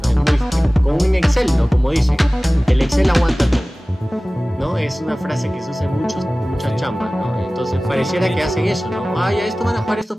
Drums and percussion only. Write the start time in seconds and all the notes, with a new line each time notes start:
0.04 open hi-hat
0.27 kick, clap
0.52 open hi-hat
0.65 kick
0.76 kick
1.00 open hi-hat
1.23 kick, clap
1.48 open hi-hat
1.72 kick
1.96 open hi-hat
2.19 kick, clap
2.44 clap, open hi-hat
2.68 kick, snare
2.81 snare
2.92 open hi-hat
3.05 kick, snare
3.15 kick, snare, clap, open hi-hat
3.29 snare
3.40 snare, open hi-hat
3.53 snare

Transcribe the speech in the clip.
¿no? Es muy. Como un Excel, ¿no? Como dicen. El Excel aguanta todo. ¿No? Es una frase que se usa en muchos, muchas chambas, ¿no? Entonces pareciera que hacen eso, ¿no? Ah, ya, esto van a jugar estos